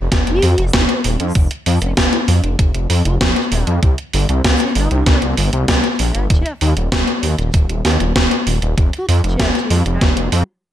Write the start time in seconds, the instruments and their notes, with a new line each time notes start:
0.12 detuned saw bass F1, kick, snare, closed hi-hat
0.27 detuned saw bass F1, closed hi-hat
0.42 detuned saw bass F2, open hi-hat
0.58 detuned saw bass F1, closed hi-hat
0.73 detuned saw bass F1, kick, snare, closed hi-hat
0.89 closed hi-hat
1.04 detuned saw bass D#1, open hi-hat
1.20 detuned saw bass F2, closed hi-hat
1.35 detuned saw bass F1, kick, closed hi-hat
1.51 closed hi-hat
1.66 detuned saw bass F2, open hi-hat
1.82 detuned saw bass F1, closed hi-hat
1.97 detuned saw bass F1, kick, snare, closed hi-hat
2.13 closed hi-hat
2.28 detuned saw bass F2, open hi-hat
2.43 detuned saw bass F1, closed hi-hat
2.59 detuned saw bass F1, kick, closed hi-hat
2.74 detuned saw bass F1, closed hi-hat
2.90 detuned saw bass F2, open hi-hat
3.05 detuned saw bass F1, closed hi-hat
3.21 detuned saw bass F1, kick, snare, closed hi-hat
3.36 closed hi-hat
3.52 detuned saw bass D#1, open hi-hat
3.67 detuned saw bass F2, closed hi-hat
3.83 detuned saw bass C2, kick, closed hi-hat
3.98 closed hi-hat
4.13 detuned saw bass G1, open hi-hat
4.29 detuned saw bass C2, closed hi-hat
4.45 detuned saw bass C2, kick, snare, closed hi-hat
4.60 closed hi-hat
4.75 detuned saw bass G1, open hi-hat
4.91 detuned saw bass C2, closed hi-hat
5.06 detuned saw bass C2, kick, snare, closed hi-hat
5.22 detuned saw bass C2, closed hi-hat
5.37 detuned saw bass G1, open hi-hat
5.53 detuned saw bass C2, closed hi-hat
5.68 detuned saw bass C2, kick, snare, closed hi-hat
5.84 closed hi-hat
5.99 detuned saw bass A#1, open hi-hat
6.15 detuned saw bass G1, closed hi-hat
6.30 detuned saw bass D#1, kick, closed hi-hat
6.46 closed hi-hat
6.61 detuned saw bass D#2, open hi-hat
6.77 detuned saw bass D#1, closed hi-hat
6.92 detuned saw bass D#1, kick, snare, closed hi-hat
7.08 closed hi-hat
7.23 detuned saw bass D#2, open hi-hat
7.39 detuned saw bass D#1, closed hi-hat
7.54 detuned saw bass D#1, kick, closed hi-hat
7.69 detuned saw bass D#1, closed hi-hat
7.85 detuned saw bass D#2, snare, open hi-hat
8.00 detuned saw bass D#1, closed hi-hat
8.16 detuned saw bass D#1, kick, snare, closed hi-hat
8.31 closed hi-hat
8.47 detuned saw bass D#1, open hi-hat
8.62 detuned saw bass D#1, closed hi-hat
8.78 detuned saw bass F1, kick, closed hi-hat
8.93 closed hi-hat
9.08 detuned saw bass F2, open hi-hat
9.24 detuned saw bass F1, closed hi-hat
9.39 detuned saw bass F1, kick, snare, closed hi-hat
9.55 closed hi-hat
9.70 detuned saw bass F2, open hi-hat
9.86 detuned saw bass F1, closed hi-hat
10.01 detuned saw bass F1, kick, snare, closed hi-hat
10.17 detuned saw bass F1, closed hi-hat
10.32 detuned saw bass F2, open hi-hat